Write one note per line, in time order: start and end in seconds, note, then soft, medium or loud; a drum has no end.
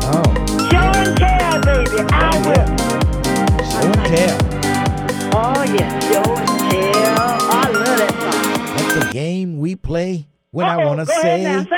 0.00 0.23 C3 medium
0.00 0.21 A#3 medium
0.00 0.23 A#3 medium
0.00 0.21 C4 medium
0.00 0.22 D#4 medium
0.00 0.23 D#4 medium
0.00 0.22 G4 medium
0.00 open hi-hat loud
0.00 riser medium
0.13 0.23 G3 medium
0.13 0.23 C4 medium
0.13 0.23 D#4 medium
0.13 0.23 A#4 medium
0.13 0.23 D#5 medium
0.13 closed hi-hat soft
0.23 2.07 G#2 medium
0.23 2.07 D#3 medium
0.23 0.90 G#3 medium
0.23 0.45 G#3 medium
0.23 0.91 C4 medium
0.23 2.07 C4 medium
0.23 0.45 C4 medium
0.23 0.45 D#4 medium
0.23 0.91 D#4 medium
0.23 0.92 A#4 medium
0.23 0.45 C5 medium
0.23 0.45 D#5 medium
0.23 kick loud
0.23 closed hi-hat soft
0.36 cross-stick medium
0.36 closed hi-hat soft
0.48 0.62 G#3 loud
0.48 0.62 C4 medium
0.48 0.62 D#4 medium
0.48 0.62 C5 medium
0.48 0.62 D#5 loud
0.48 open hi-hat loud
0.59 0.70 F6 medium
0.59 open hi-hat medium
0.71 kick loud
0.71 closed hi-hat medium
0.82 1.02 G#3 medium
0.82 1.02 C4 medium
0.82 1.02 D#4 medium
0.82 1.02 C5 medium
0.82 1.02 F5 medium
0.82 closed hi-hat soft
0.93 1.37 G#3 medium
0.93 1.37 C4 medium
0.93 1.37 D#4 medium
0.93 1.37 G#4 medium
0.93 1.01 G6 medium
0.93 open hi-hat loud
1.05 1.19 G#3 medium
1.05 1.19 C4 medium
1.05 1.19 D#4 medium
1.05 1.19 C5 medium
1.05 1.19 D#5 medium
1.05 1.13 G6 medium
1.05 closed hi-hat medium
1.17 kick loud
1.17 closed hi-hat medium
1.28 closed hi-hat soft
1.39 2.06 G#3 medium
1.39 1.60 G#3 medium
1.39 2.06 C4 medium
1.39 1.60 C4 medium
1.39 1.60 D#4 medium
1.39 2.07 D#4 medium
1.39 2.07 G#4 medium
1.39 1.60 C5 medium
1.39 1.60 F5 loud
1.39 cross-stick medium
1.39 open hi-hat loud
1.51 1.86 F6 medium
1.51 closed hi-hat medium
1.63 1.77 G#3 medium
1.63 1.77 C4 medium
1.63 1.77 D#4 medium
1.63 1.77 C5 medium
1.63 1.77 D#5 loud
1.63 kick loud
1.63 closed hi-hat soft
1.74 closed hi-hat soft
1.86 cross-stick medium
1.86 open hi-hat loud
1.98 2.07 G#3 medium
1.98 2.07 C4 medium
1.98 2.07 D#4 medium
1.98 2.07 C5 medium
1.98 2.07 D#5 medium
1.98 closed hi-hat soft
2.08 3.92 C3 medium
2.08 2.29 G3 medium
2.08 2.75 A#3 medium
2.08 3.92 A#3 medium
2.08 2.75 C4 medium
2.08 2.29 C4 medium
2.08 2.29 D#4 medium
2.08 3.92 D#4 medium
2.08 2.76 D#4 medium
2.08 2.76 G4 loud
2.08 2.29 A#4 medium
2.08 2.29 D#5 medium
2.08 kick loud
2.08 closed hi-hat soft
2.21 cross-stick medium
2.21 closed hi-hat soft
2.32 2.46 G3 loud
2.32 2.46 C4 medium
2.32 2.46 D#4 medium
2.32 2.46 A#4 medium
2.32 2.46 D#5 loud
2.32 open hi-hat loud
2.44 closed hi-hat soft
2.55 kick loud
2.55 closed hi-hat soft
2.67 2.87 G3 medium
2.67 2.87 C4 medium
2.67 2.87 D#4 medium
2.67 2.87 A#4 medium
2.67 2.87 F5 medium
2.67 closed hi-hat soft
2.78 3.21 A#3 medium
2.78 3.22 C4 medium
2.78 3.22 D#4 medium
2.78 3.22 C5 medium
2.78 open hi-hat loud
2.90 3.04 G3 medium
2.90 3.04 C4 medium
2.90 3.04 D#4 medium
2.90 3.04 A#4 medium
2.90 3.04 D#5 loud
2.90 closed hi-hat soft
3.01 kick loud
3.01 closed hi-hat medium
3.13 closed hi-hat soft
3.23 3.45 G3 loud
3.23 3.90 A#3 medium
3.23 3.91 C4 medium
3.23 3.45 C4 medium
3.23 3.45 D#4 medium
3.23 3.91 D#4 medium
3.23 3.92 G4 medium
3.23 3.45 A#4 medium
3.23 3.45 F5 loud
3.23 open hi-hat loud
3.36 closed hi-hat soft
3.47 3.62 G3 medium
3.47 3.62 C4 medium
3.47 3.62 D#4 medium
3.47 3.62 A#4 medium
3.47 3.62 D#5 loud
3.47 kick loud
3.47 open hi-hat medium
3.59 cross-stick medium
3.59 closed hi-hat soft
3.71 open hi-hat loud
3.82 3.92 G3 medium
3.82 3.92 C4 medium
3.82 3.92 D#4 medium
3.82 3.92 A#4 medium
3.82 3.92 D#5 medium
3.82 closed hi-hat soft
3.92 5.76 G2 medium
3.92 5.76 D3 medium
3.92 4.60 G3 medium
3.92 4.14 G3 medium
3.92 4.60 B3 medium
3.92 4.14 B3 medium
3.92 5.76 B3 medium
3.92 4.14 D4 medium
3.92 4.60 D4 medium
3.92 4.14 B4 medium
3.92 4.61 B4 medium
3.92 4.14 D5 medium
3.92 kick loud
3.92 closed hi-hat soft
4.05 cross-stick medium
4.05 closed hi-hat soft
4.17 4.31 G3 loud
4.17 4.31 B3 medium
4.17 4.31 D4 medium
4.17 4.31 B4 medium
4.17 4.31 D5 loud
4.17 open hi-hat loud
4.28 open hi-hat medium
4.40 kick loud
4.40 closed hi-hat soft
4.51 4.72 G3 medium
4.51 4.72 B3 medium
4.51 4.72 D4 medium
4.51 4.72 B4 medium
4.51 4.72 F5 medium
4.51 closed hi-hat soft
4.62 5.06 G3 medium
4.62 5.06 B3 medium
4.62 5.06 D4 medium
4.62 5.07 G4 medium
4.62 open hi-hat loud
4.74 4.88 G3 medium
4.74 4.88 B3 medium
4.74 4.88 D4 medium
4.74 4.88 B4 medium
4.74 4.88 D5 loud
4.74 closed hi-hat soft
4.86 kick loud
4.86 closed hi-hat soft
4.97 closed hi-hat soft
5.08 5.75 G3 medium
5.08 5.75 B3 medium
5.08 5.76 D4 medium
5.08 5.76 G4 medium
5.08 cross-stick medium
5.08 open hi-hat loud
5.21 closed hi-hat soft
5.32 5.52 G3 medium
5.32 5.52 B3 medium
5.32 5.52 D4 medium
5.32 5.52 B4 medium
5.32 5.52 F5 loud
5.32 kick loud
5.32 closed hi-hat soft
5.44 closed hi-hat soft
5.55 5.75 G3 medium
5.55 5.75 B3 medium
5.55 5.75 D4 medium
5.55 5.75 B4 medium
5.55 5.75 G5 medium
5.55 cross-stick medium
5.55 open hi-hat loud
5.67 closed hi-hat soft
5.77 7.61 C3 medium
5.77 5.99 G3 medium
5.77 6.44 A#3 medium
5.77 7.61 A#3 medium
5.77 6.45 C4 medium
5.77 5.99 C4 medium
5.77 5.99 D#4 medium
5.77 7.61 D#4 medium
5.77 6.45 D#4 medium
5.77 6.45 G4 loud
5.77 5.99 A#4 medium
5.77 5.99 D#5 medium
5.77 kick loud
5.77 closed hi-hat soft
5.77 shaker medium
5.90 closed hi-hat soft
5.90 shaker soft
6.01 6.15 G3 loud
6.01 6.15 C4 medium
6.01 6.15 D#4 medium
6.01 6.15 A#4 medium
6.01 6.15 D#5 loud
6.01 open hi-hat loud
6.13 closed hi-hat medium
6.13 shaker medium
6.24 kick loud
6.24 closed hi-hat medium
6.24 shaker medium
6.36 6.56 G3 medium
6.36 6.56 C4 medium
6.36 6.56 D#4 medium
6.36 6.56 A#4 medium
6.36 6.56 F5 medium
6.36 closed hi-hat soft
6.36 shaker soft
6.47 6.91 A#3 medium
6.47 6.91 C4 medium
6.47 6.91 D#4 medium
6.47 6.91 C5 medium
6.47 6.91 C6 medium
6.47 open hi-hat loud
6.59 6.73 G3 medium
6.59 6.73 C4 medium
6.59 6.73 D#4 medium
6.59 6.73 A#4 medium
6.59 6.73 D#5 loud
6.59 closed hi-hat soft
6.59 shaker medium
6.71 kick loud
6.71 closed hi-hat medium
6.71 shaker medium
6.82 closed hi-hat soft
6.82 shaker soft
6.92 7.14 G3 medium
6.92 7.60 A#3 medium
6.92 7.60 C4 medium
6.92 7.14 C4 medium
6.92 7.14 D#4 medium
6.92 7.60 D#4 medium
6.92 7.61 G4 medium
6.92 7.14 A#4 medium
6.92 7.14 F5 loud
6.92 7.01 D#6 medium
6.92 open hi-hat loud
7.05 7.13 D#6 medium
7.05 closed hi-hat medium
7.05 shaker medium
7.17 7.31 G3 medium
7.17 7.31 C4 medium
7.17 7.31 D#4 medium
7.17 7.31 A#4 medium
7.17 7.31 D#5 loud
7.17 7.51 D#6 medium
7.17 kick loud
7.17 open hi-hat medium
7.17 shaker medium
7.28 closed hi-hat soft
7.28 shaker soft
7.40 open hi-hat loud
7.51 7.61 G3 medium
7.51 7.61 C4 medium
7.51 7.61 D#4 medium
7.51 7.61 A#4 medium
7.51 7.61 D#5 medium
7.51 closed hi-hat soft
7.51 shaker medium
7.62 9.12 G#2 medium
7.62 9.12 D#3 medium
7.62 8.29 G#3 medium
7.62 7.83 G#3 medium
7.62 8.29 C4 medium
7.62 7.83 C4 medium
7.62 9.12 C4 medium
7.62 7.83 D#4 medium
7.62 8.30 D#4 medium
7.62 8.30 A#4 medium
7.62 7.83 C5 medium
7.62 7.83 D#5 medium
7.62 kick loud
7.62 closed hi-hat medium
7.62 shaker medium
7.74 7.85 F6 medium
7.74 closed hi-hat soft
7.74 shaker soft
7.86 8.00 G#3 loud
7.86 8.00 C4 medium
7.86 8.00 D#4 medium
7.86 8.00 C5 medium
7.86 8.00 D#5 loud
7.86 open hi-hat loud
7.97 open hi-hat medium
7.97 shaker medium
8.09 kick loud
8.09 closed hi-hat medium
8.09 shaker medium
8.21 8.41 G#3 medium
8.21 8.41 C4 medium
8.21 8.41 D#4 medium
8.21 8.41 C5 medium
8.21 8.41 F5 medium
8.21 closed hi-hat soft
8.21 shaker soft
8.31 8.75 G#3 medium
8.31 8.75 C4 medium
8.31 8.76 D#4 medium
8.31 8.76 G#4 medium
8.31 open hi-hat loud
8.44 8.58 G#3 medium
8.44 8.58 C4 medium
8.44 8.58 D#4 medium
8.44 8.58 C5 medium
8.44 8.58 D#5 loud
8.44 closed hi-hat soft
8.44 shaker medium
8.55 kick loud
8.55 closed hi-hat soft
8.55 shaker medium
8.67 closed hi-hat soft
8.67 shaker soft
8.77 9.12 G#3 medium
8.77 8.99 G#3 medium
8.77 9.12 C4 medium
8.77 8.99 C4 medium
8.77 8.99 D#4 medium
8.77 9.12 D#4 medium
8.77 9.12 G#4 medium
8.77 8.99 C5 medium
8.77 8.99 F5 loud
8.77 open hi-hat loud
8.90 8.97 G6 medium
8.90 closed hi-hat medium
8.90 shaker medium
9.01 9.12 G#3 medium
9.01 9.12 C4 medium
9.01 9.12 D#4 medium
9.01 9.12 C5 medium
9.01 9.12 D#5 loud
9.01 9.09 G6 medium
9.01 kick loud
9.01 closed hi-hat medium
9.01 shaker medium